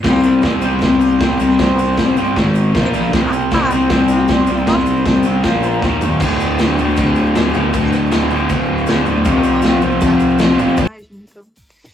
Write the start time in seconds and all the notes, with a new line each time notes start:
0.03 C2 C3 G3 C4, kick, snare, crash, shaker
0.23 C2, shaker
0.42 C2 C3 G3 C4, kick, snare, crash, shaker
0.62 C2 C3 G3 C4, shaker
0.81 C2 C3 G3 C4, kick, snare, crash, shaker
1.01 shaker
1.10 shaker
1.20 C2 C3 G3 C4, kick, snare, crash, shaker
1.39 C2 C3 G3 C4, shaker
1.59 C2 C3 G3 C4, kick, snare, crash, shaker
1.78 C2, shaker
1.97 C2 C3 G3 C4, kick, snare, crash, shaker
2.16 G1 C3 G3 C4, shaker
2.36 G#1 G#2 D#3 G#3, kick, snare, crash, shaker
2.55 shaker
2.65 shaker
2.73 A#1 A#2 F3 A#3, kick, snare, crash, shaker
2.93 A#1 A#2 F3 A#3, shaker
3.12 C2 C3 G3 C4, kick, snare, crash, shaker
3.31 C2, shaker
3.51 C2 C3 G3 C4, kick, snare, crash, shaker
3.70 C2 C3 G3 C4, shaker
3.90 C2 C3 G3 C4, kick, snare, crash, shaker
4.08 shaker
4.28 C2 C3 G3 C4, kick, snare, crash, shaker
4.47 C2 C3 G3 C4, shaker
4.67 C2 C3 G3 C4, kick, snare, crash, shaker
4.86 C2, shaker
4.97 shaker
5.05 C2 C3 G3 C4, kick, snare, crash, shaker
5.23 C2 C3 G3 C4, shaker
5.43 A#1 A#2 F3 A#3, kick, snare, crash, shaker
5.63 shaker
5.82 D#1 D#2 A#2 D#3, kick, snare, shaker
6.01 D#1 D#2 A#2 D#3, floor tom, shaker
6.20 D1 D2 A2 D3, kick, crash, shaker
6.40 D1, shaker
6.59 D1 D2 A2 D3, snare, crash, shaker
6.78 D1 D2 A2 D3, shaker
6.88 shaker
6.96 D2 A2 D3, kick, crash, shaker
7.15 D1, shaker
7.26 shaker
7.35 D1 D2 A2 D3, snare, crash, shaker
7.54 D1 D2 A2 D3, shaker
7.73 D1 D2 A2 D3, kick, crash, shaker
7.92 D1, shaker
8.12 D1 D2 A2 D3, snare, crash, shaker
8.30 D1 D2 A2 D3, shaker
8.40 shaker
8.49 F1 D2 A2 D3, kick, crash, shaker
8.68 D1
8.78 shaker
8.87 D1 D2 A2, snare, crash, shaker
8.91 D3
9.06 D1 D2 A2 D3, shaker
9.25 C2 F2 C3 F3, kick, crash, shaker
9.43 C2, shaker
9.62 C2 F2 C3 F3, snare, crash, shaker
9.81 C2 F2 C3 F3, shaker
9.91 shaker
10.01 C2 F2 C3 F3, kick, crash, shaker
10.20 C2, shaker
10.29 shaker
10.38 C2 F2 C3 F3, snare, crash, shaker
10.59 A1 F2 C3 F3, shaker
10.77 A#1 A#2 F3 A#3, kick, crash, shaker